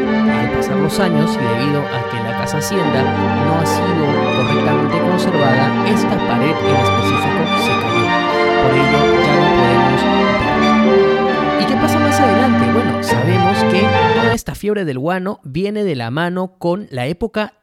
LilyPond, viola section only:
\new Staff \with { instrumentName = "Viola section" } { \time 3/4 \key g \minor \tempo 4 = 138 << { r2. | r2. | d'16 bes16 d'16 bes16 d'16 bes16 d'16 bes16 d'16 bes16 d'16 bes16 | d'16 c'16 d'16 c'16 d'16 c'16 d'16 c'16 d'16 c'16 d'16 c'16 |
d'16 bes16 d'16 bes16 d'16 bes16 d'16 bes16 d'16 bes16 d'16 bes16 | d'16 bes16 d'16 bes16 d'16 bes16 d'16 bes16 d'16 bes16 d'16 bes16 | d'2 f'4~ | f'2 c'4 |
d'4 g'4 d'4 | d'2~ d'8 r8 | r4 c''4 bes'4 | } \\ { a'8 a'8 g'8 g'8 a'8 a'8 | bes'8 bes'8 bes'8 bes'8 bes'8 bes'8 | g16 d16 g16 d16 g16 d16 g16 d16 g16 d16 g16 d16 | fis16 d16 fis16 d16 fis16 d16 fis16 d16 fis16 d16 fis16 d16 |
g16 d16 g16 d16 g16 d16 g16 d16 g16 d16 g16 d16 | g16 d16 g16 d16 g16 d16 g16 d16 g16 d16 g16 d16 | f4 f2 | g2 g4 |
a4 g4 a4 | bes2~ bes8 r8 | r2. | } >> }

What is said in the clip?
al pasar los años y debido a que la casa hacienda no ha sido correctamente conservada, esta pared en específico se cayó. Por ello ya no podemos verla. ¿Y qué pasa más adelante? Bueno, sabemos que toda esta fiebre del guano viene de la mano con la época